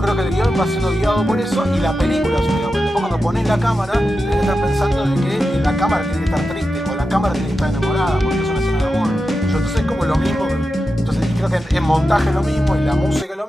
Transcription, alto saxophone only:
0, 0, Header, 1, 2, 480
1, 0, Start_track
1, 0, Tempo, 485437
1, 61, Time_signature, 4, 2, 24, 8
1, 13075, End_track
2, 0, Start_track
2, 0, Title_t, "Alto saxophone"
2, 0, Program_c, 0, 65
2, 63, Note_on_c, 0, 67, 89
2, 285, Note_off_c, 0, 67, 0
2, 305, Note_on_c, 0, 67, 99
2, 1020, Note_on_c, 0, 62, 84
2, 1034, Note_off_c, 0, 67, 0
2, 1259, Note_on_c, 0, 59, 72
2, 1274, Note_off_c, 0, 62, 0
2, 1501, Note_on_c, 0, 61, 86
2, 1516, Note_off_c, 0, 59, 0
2, 1742, Note_on_c, 0, 62, 84
2, 1757, Note_off_c, 0, 61, 0
2, 1994, Note_on_c, 0, 63, 98
2, 2009, Note_off_c, 0, 62, 0
2, 2215, Note_off_c, 0, 63, 0
2, 2221, Note_on_c, 0, 70, 102
2, 2667, Note_off_c, 0, 70, 0
2, 2709, Note_on_c, 0, 68, 87
2, 3151, Note_off_c, 0, 68, 0
2, 3886, Note_on_c, 0, 68, 106
2, 4115, Note_off_c, 0, 68, 0
2, 4127, Note_on_c, 0, 68, 100
2, 4856, Note_on_c, 0, 61, 90
2, 4871, Note_off_c, 0, 68, 0
2, 5093, Note_off_c, 0, 61, 0
2, 5099, Note_on_c, 0, 59, 69
2, 5322, Note_off_c, 0, 59, 0
2, 5336, Note_on_c, 0, 61, 81
2, 5561, Note_off_c, 0, 61, 0
2, 5588, Note_on_c, 0, 62, 85
2, 5807, Note_off_c, 0, 62, 0
2, 5828, Note_on_c, 0, 62, 90
2, 6079, Note_on_c, 0, 64, 92
2, 6094, Note_off_c, 0, 62, 0
2, 6544, Note_on_c, 0, 62, 80
2, 6559, Note_off_c, 0, 64, 0
2, 7021, Note_off_c, 0, 62, 0
2, 7733, Note_on_c, 0, 67, 115
2, 7958, Note_off_c, 0, 67, 0
2, 7980, Note_on_c, 0, 67, 111
2, 8703, Note_on_c, 0, 61, 96
2, 8718, Note_off_c, 0, 67, 0
2, 8951, Note_on_c, 0, 59, 80
2, 8966, Note_off_c, 0, 61, 0
2, 9194, Note_on_c, 0, 62, 85
2, 9209, Note_off_c, 0, 59, 0
2, 9668, Note_on_c, 0, 61, 85
2, 9683, Note_off_c, 0, 62, 0
2, 11102, Note_off_c, 0, 61, 0
2, 11827, Note_on_c, 0, 65, 77
2, 12269, Note_off_c, 0, 65, 0
2, 12297, Note_on_c, 0, 63, 86
2, 13037, Note_on_c, 0, 65, 75
2, 13052, Note_off_c, 0, 63, 0
2, 13075, Note_off_c, 0, 65, 0
2, 13075, End_track
0, 0, End_of_file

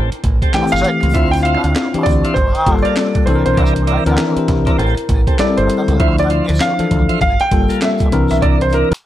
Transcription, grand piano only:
0, 0, Header, 1, 2, 480
1, 0, Start_track
1, 0, Key_signature, -1, "minor"
1, 0, Tempo, 606061
1, 909, Time_signature, 4, 2, 24, 8
1, 7074, End_track
2, 0, Start_track
2, 0, Title_t, "Grand piano"
2, 0, Program_c, 0, 0
2, 431, Note_on_c, 0, 79, 100
2, 570, Note_on_c, 0, 77, 118
2, 581, Note_off_c, 0, 79, 0
2, 903, Note_on_c, 0, 76, 98
2, 917, Note_off_c, 0, 77, 0
2, 1041, Note_on_c, 0, 79, 101
2, 1042, Note_off_c, 0, 76, 0
2, 1080, Note_off_c, 0, 79, 0
2, 1130, Note_on_c, 0, 77, 93
2, 1588, Note_off_c, 0, 77, 0
2, 1609, Note_on_c, 0, 74, 91
2, 1842, Note_off_c, 0, 74, 0
2, 1853, Note_on_c, 0, 72, 92
2, 2238, Note_on_c, 0, 74, 86
2, 2259, Note_off_c, 0, 72, 0
2, 2580, Note_on_c, 0, 72, 75
2, 2590, Note_off_c, 0, 74, 0
2, 2725, Note_off_c, 0, 72, 0
2, 2737, Note_on_c, 0, 72, 87
2, 3184, Note_off_c, 0, 72, 0
2, 4275, Note_on_c, 0, 74, 85
2, 4415, Note_on_c, 0, 72, 83
2, 4423, Note_off_c, 0, 74, 0
2, 4752, Note_on_c, 0, 76, 89
2, 4759, Note_off_c, 0, 72, 0
2, 4901, Note_off_c, 0, 76, 0
2, 4905, Note_on_c, 0, 74, 87
2, 5236, Note_on_c, 0, 77, 92
2, 5244, Note_off_c, 0, 74, 0
2, 5702, Note_off_c, 0, 77, 0
2, 5714, Note_on_c, 0, 77, 98
2, 5862, Note_off_c, 0, 77, 0
2, 5866, Note_on_c, 0, 79, 114
2, 6203, Note_on_c, 0, 76, 87
2, 6204, Note_off_c, 0, 79, 0
2, 6568, Note_off_c, 0, 76, 0
2, 6580, Note_on_c, 0, 76, 88
2, 6670, Note_on_c, 0, 74, 90
2, 6674, Note_off_c, 0, 76, 0
2, 6806, Note_off_c, 0, 74, 0
2, 6825, Note_on_c, 0, 72, 89
2, 6908, Note_off_c, 0, 72, 0
2, 6924, Note_on_c, 0, 70, 90
2, 7074, Note_off_c, 0, 70, 0
2, 7074, End_track
0, 0, End_of_file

